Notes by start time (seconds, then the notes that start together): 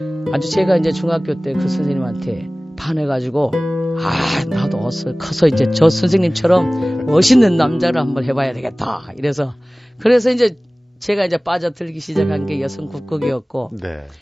Already playing: D#3 C5
0.26 B4
0.53 F#3 A4
1.54 F#3 C4
3.53 E3 B4
4.51 G3 E4 D5
5.52 A2 C5
6.56 C4 E4 A4
6.82 B4
7.08 A4
7.34 G4
7.57 B2 B3 D#4
7.62 F#4
12.15 G2 G4
13.22 B3 E4 B4